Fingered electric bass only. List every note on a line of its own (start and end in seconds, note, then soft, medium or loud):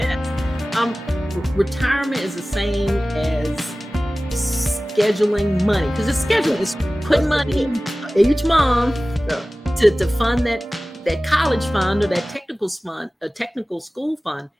0.00 0.61 D#2 loud
1.09 1.41 D#2 loud
1.44 1.76 D2 loud
2.52 2.84 A1 loud
2.88 3.51 A#1 loud
3.95 4.26 D2 medium
4.31 4.62 A#1 loud
5.38 6.33 D#2 loud
6.80 7.12 D#2 loud
7.16 7.48 D2 loud
8.23 8.55 A1 medium
8.59 9.22 A#1 loud
9.66 9.98 D2 medium
10.01 10.33 A#1 loud
11.09 12.04 D#2 loud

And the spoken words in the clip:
yes. Um, retirement is the same as scheduling money because it's scheduling. Is putting money each month yeah. to, to fund that that college fund or that technical fund a technical school fund.